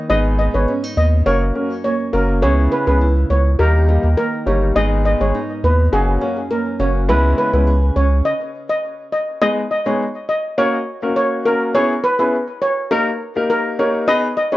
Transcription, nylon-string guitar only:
Already playing: D#3 A#3
0.10 G#2 D#4
0.39 B3
0.68 C#4
0.84 D#4
0.97 B3
1.26 F#2
1.55 C#4
1.85 A#3
2.14 C#4
2.43 C#3 E4
2.72 B3
3.01 E4
3.30 B3
3.59 D#3
3.88 D#4
4.18 A#3
4.47 D#4
4.76 G#2 D#4
5.05 B3
5.34 D#4
5.63 B3
5.92 F#2
6.21 C#4
6.51 A#3
6.80 C#4
7.09 C#3 G#4
7.38 C#4
7.67 G#4
7.96 C#4

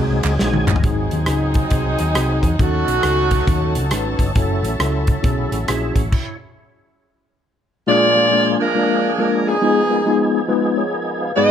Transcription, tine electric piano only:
Already playing: G#3 C4 D#4 F#4 G#4
0.40 G#3 C4 D#4 F#4 G#4
0.83 G#2 C4 D#4 F#4 G#4
1.27 C4 D#4 F#4 G#4
1.71 C4 D#4 F#4 G#4
2.15 C4 D#4 F#4 G#4
2.59 D#3 C#4 D#4 F#4 A4
3.03 C#4 D#4 F#4 A4
3.48 C#4 D#4 F#4 A4
3.92 C#4 D#4 F#4 B4
4.35 C#4 E4 F#4 A4
4.80 C#4 E4 F#4 A4
5.22 C#4 E4 F#4 G#4
5.67 C#4 E4 F#4 G#4
7.87 A#2 G#3 A#3 D4 F4 G#4
8.15 G#3 A#3 D4 F4 G#4
8.31 G#3 A#3 D4 F4 A#4
8.75 G#3 A#3 D4 F4 A#4
9.18 G#3 A#3 D4 F4 A#4
9.62 G#3 B3 D#4 F4 G#4
9.90 G#3 B3 D#4 F4 A#4
10.06 G#3 B3 D#4 F4 G#4
10.48 G#3 B3 D#4 F4 B4
10.77 G#4 C#5
10.93 A#4 D#5
11.21 B4 F5
11.37 G#2 G#3 B3 D#4 F#4 G#4

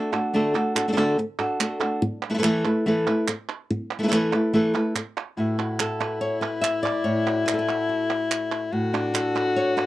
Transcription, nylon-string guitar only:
Already playing: A3 D4 F#4 A4
0.12 D4 F#4 A4
0.34 D3 A3 D4 F#4 A4
0.54 D4 F#4 A4
0.75 D4 F#4 A4
0.88 A3 D4 F#4 A4
0.92 A3 D4 F#4 A4
0.97 D3 A3 D4 F#4 A4
1.18 muted nylon-string guitar stroke
1.39 D4 F#4 A4
1.60 A3 D4 F#4 A4
1.80 D4 F#4 A4
2.02 muted nylon-string guitar stroke
2.30 A3 E4 A4 B4
2.34 A3 E4 A4 B4
2.38 A3 E4 A4 B4
2.43 E3 A3 E4 A4 B4
2.65 E4 A4 B4
2.86 E3 A3 E4 A4 B4
3.07 E4 A4 B4
3.28 muted nylon-string guitar stroke
3.71 muted nylon-string guitar stroke
3.99 A3 E4 A4 B4
4.03 A3 E4 A4 B4
4.08 A3 E4 A4 B4
4.12 E3 A3 E4 A4 B4
4.33 E4 A4 B4
4.53 E3 A3 E4 A4 B4
4.74 E4 A4 B4
4.95 muted nylon-string guitar stroke
5.37 A2 F#4 B4 E5
5.58 F#4
5.80 A4
6.00 B4
6.21 C#5
6.41 B4
6.61 E5
6.83 D5
7.04 A2 C#5
7.26 F#4
7.46 B4
7.54 A4
7.59 B4
7.68 F#4
7.89 F#4
8.72 A2
8.93 D4
9.14 A4
9.35 B4
9.56 C#5
9.77 B4

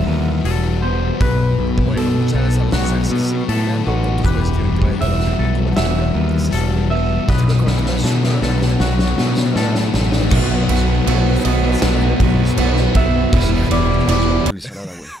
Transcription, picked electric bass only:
0.07 D#2
0.44 E1
1.21 B1
1.59 B1
1.96 B2
2.34 B1
2.72 B1
3.10 B2
3.49 A2
3.87 A1
4.24 E1
5.01 E1
5.39 B1
5.77 E1
6.15 D#2
6.52 E1
7.29 B1
7.67 B1
8.04 B2
8.42 B1
8.80 B1
9.18 B2
9.56 A2
9.94 A1
10.32 B1
10.69 B1
11.07 B1
11.45 B1
11.83 B1
12.20 B1
12.58 B1
12.95 B1
13.33 E1
13.71 E1
14.08 E1
14.45 E1

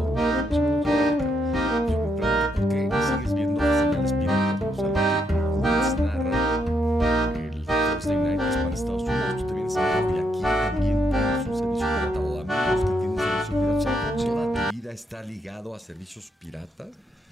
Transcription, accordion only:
0.16 A#3 D#4 G4
0.85 A#3 D#4 G4
1.53 A#3 D#4 G4
2.21 A#3 D#4 A#4
2.91 A#3 D4 G4
3.58 A#3 D4 G4
4.27 C4 D#4 G4
4.95 C4 D#4 G4
5.63 A#3 D#4 G4
6.31 A#3 D#4 G4
7.00 A#3 D#4 G4
7.68 A#3 D#4 G4
8.38 A#3 D4 G4
9.07 A#3 D4 G4
9.75 A3 D4 F#4
10.43 A3 D4 F#4
11.11 A#3 D4 G4
11.80 A#3 D4 G4
12.48 A3 D4 F#4
13.17 A3 D4 F#4
13.85 A#3 D4 G4
14.54 A#3 D4 G4

